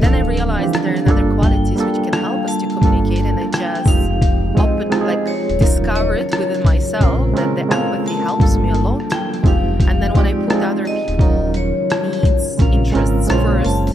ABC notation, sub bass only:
X:1
M:4/4
L:1/16
Q:"Swing 16ths" 1/4=86
K:Fmix
V:1 name="Sub bass" clef=bass
D,,,3 z3 G,,,4 z6 | G,,,3 z3 F,,,4 z4 z D,,, | E,,,3 z4 z B,,,2 z6 | G,,,3 z3 F,,,4 z4 z D,,, |
E,,,3 z4 z B,,,2 _A,,,2 B,,,2 ^F,,,2 |]